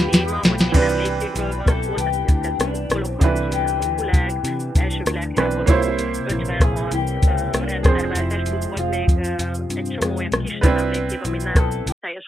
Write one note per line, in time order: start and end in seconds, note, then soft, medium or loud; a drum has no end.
0.00 0.74 G2 medium
0.00 0.12 F3 medium
0.00 0.43 B3 medium
0.00 0.70 B3 medium
0.00 0.71 D4 medium
0.00 0.69 F4 medium
0.00 0.80 F4 medium
0.00 0.70 G4 medium
0.00 0.72 G4 medium
0.00 0.70 G5 medium
0.00 0.70 B5 medium
0.12 0.37 E2 medium
0.12 snare medium
0.12 closed hi-hat medium
0.12 shaker medium
0.28 shaker soft
0.43 0.68 B1 medium
0.43 0.59 A3 medium
0.43 snare loud
0.43 closed hi-hat soft
0.43 shaker soft
0.58 0.81 B3 soft
0.58 snare medium
0.58 shaker medium
0.72 1.24 C2 medium
0.72 3.16 E3 medium
0.72 3.17 C4 medium
0.72 3.18 D4 medium
0.72 kick medium
0.72 closed hi-hat medium
0.72 crash medium
0.72 shaker medium
0.77 3.19 B4 medium
0.89 shaker medium
1.05 1.67 B3 medium
1.05 closed hi-hat soft
1.05 shaker soft
1.21 shaker medium
1.36 1.60 B1 medium
1.36 1.97 E3 medium
1.36 closed hi-hat medium
1.36 shaker medium
1.52 shaker medium
1.66 1.91 B1 medium
1.66 2.59 B3 medium
1.66 1.99 A4 loud
1.66 kick medium
1.66 cross-stick medium
1.66 closed hi-hat soft
1.66 shaker soft
1.83 shaker soft
1.97 2.22 C2 medium
1.97 2.91 E3 medium
1.97 2.62 G4 loud
1.97 closed hi-hat medium
1.97 shaker medium
2.13 shaker medium
2.28 2.53 D2 medium
2.28 4.74 D4 medium
2.28 kick medium
2.28 closed hi-hat soft
2.28 shaker soft
2.44 shaker soft
2.59 2.84 C2 medium
2.59 3.51 B3 medium
2.59 3.05 D4 medium
2.59 cross-stick medium
2.59 closed hi-hat medium
2.59 shaker medium
2.75 shaker soft
2.90 3.15 B1 medium
2.90 3.83 E3 medium
2.90 cross-stick loud
2.90 closed hi-hat soft
2.90 shaker soft
3.05 3.18 C4 medium
3.05 shaker medium
3.19 3.83 C2 loud
3.19 3.26 D3 soft
3.19 5.33 C4 medium
3.19 5.34 D4 medium
3.19 3.53 E4 medium
3.19 kick medium
3.19 closed hi-hat medium
3.19 shaker medium
3.24 5.36 E3 medium
3.24 5.35 B4 medium
3.36 shaker soft
3.52 4.13 B3 medium
3.52 5.34 G4 medium
3.52 closed hi-hat soft
3.52 shaker soft
3.68 shaker medium
3.82 4.08 D2 medium
3.82 4.44 E3 medium
3.82 closed hi-hat medium
3.82 shaker medium
3.98 shaker medium
4.13 4.38 C2 medium
4.13 5.06 B3 medium
4.13 kick medium
4.13 closed hi-hat soft
4.13 shaker soft
4.30 shaker soft
4.44 4.69 C3 medium
4.44 5.37 E3 medium
4.44 closed hi-hat medium
4.44 shaker medium
4.60 shaker medium
4.75 5.00 C2 medium
4.75 5.75 D4 medium
4.75 kick medium
4.75 closed hi-hat medium
4.75 shaker medium
4.91 shaker soft
5.06 5.31 D2 medium
5.06 5.75 B3 medium
5.06 cross-stick medium
5.06 closed hi-hat medium
5.06 shaker medium
5.22 shaker soft
5.37 5.62 B1 medium
5.37 5.68 E3 medium
5.37 6.02 E3 medium
5.37 5.69 C4 medium
5.37 5.69 D4 medium
5.37 5.70 B4 medium
5.37 cross-stick loud
5.37 closed hi-hat soft
5.37 shaker soft
5.51 shaker soft
5.66 6.18 C2 loud
5.66 7.91 C3 medium
5.66 7.80 A#3 medium
5.66 7.82 E4 medium
5.66 7.81 C#5 medium
5.66 kick loud
5.66 closed hi-hat medium
5.66 shaker medium
5.71 7.82 C5 medium
5.83 shaker soft
5.99 6.59 A#3 medium
5.99 closed hi-hat soft
5.99 shaker soft
6.14 shaker medium
6.29 6.55 A#1 medium
6.29 6.91 E3 medium
6.29 closed hi-hat medium
6.29 shaker medium
6.45 shaker soft
6.60 6.85 A#1 medium
6.60 7.53 A#3 medium
6.60 6.91 G#4 medium
6.60 kick medium
6.60 cross-stick medium
6.60 closed hi-hat soft
6.60 shaker soft
6.76 shaker soft
6.91 7.16 C2 medium
6.91 7.91 E3 medium
6.91 7.57 G4 loud
6.91 closed hi-hat medium
6.91 shaker medium
7.07 shaker medium
7.22 7.47 C#2 medium
7.22 kick medium
7.22 closed hi-hat medium
7.22 shaker medium
7.38 shaker soft
7.54 7.86 C2 medium
7.54 7.91 A#3 medium
7.54 8.13 D4 medium
7.54 cross-stick medium
7.54 closed hi-hat medium
7.54 shaker medium
7.69 shaker soft
7.83 8.09 F1 medium
7.83 8.15 F2 medium
7.83 10.29 F3 medium
7.83 10.28 C4 medium
7.83 10.27 G#4 medium
7.83 kick loud
7.83 cross-stick loud
7.83 closed hi-hat soft
7.83 shaker soft
7.88 10.30 C5 medium
7.99 shaker soft
8.15 8.65 F1 medium
8.15 10.63 F2 medium
8.15 8.74 E4 medium
8.15 closed hi-hat medium
8.15 shaker medium
8.30 shaker soft
8.46 9.09 G#3 medium
8.46 closed hi-hat soft
8.46 shaker soft
8.62 shaker medium
8.77 9.02 F1 medium
8.77 10.31 F3 medium
8.77 10.29 F4 medium
8.77 closed hi-hat medium
8.77 shaker medium
8.93 shaker soft
9.07 9.33 F2 medium
9.07 kick medium
9.07 closed hi-hat soft
9.07 shaker soft
9.24 shaker soft
9.39 9.64 F2 medium
9.39 10.64 C3 medium
9.39 closed hi-hat medium
9.39 shaker medium
9.54 shaker medium
9.70 9.95 G2 medium
9.70 10.98 C4 medium
9.70 closed hi-hat medium
9.70 shaker soft
9.86 shaker soft
10.01 10.26 F2 medium
10.01 10.70 G#3 medium
10.01 cross-stick medium
10.01 closed hi-hat medium
10.01 shaker medium
10.17 shaker soft
10.32 10.45 B1 medium
10.32 10.69 F3 medium
10.32 cross-stick loud
10.32 closed hi-hat soft
10.32 shaker soft
10.47 shaker soft
10.61 11.13 C2 loud
10.61 11.92 D4 medium
10.61 11.92 E4 medium
10.61 11.92 B4 medium
10.61 kick loud
10.61 closed hi-hat medium
10.61 shaker medium
10.66 11.92 C4 medium
10.78 shaker soft
10.94 11.56 B3 medium
10.94 closed hi-hat soft
10.94 shaker soft
11.10 shaker medium
11.25 11.50 B1 medium
11.25 11.88 E3 medium
11.25 closed hi-hat medium
11.25 shaker medium
11.40 shaker medium
11.55 11.80 B1 medium
11.55 11.92 B3 medium
11.55 kick medium
11.55 cross-stick medium
11.55 closed hi-hat soft
11.55 shaker soft
11.59 11.86 A4 loud
11.71 shaker medium
11.86 11.92 C2 medium
11.86 11.92 E3 medium
11.86 closed hi-hat medium
11.86 shaker medium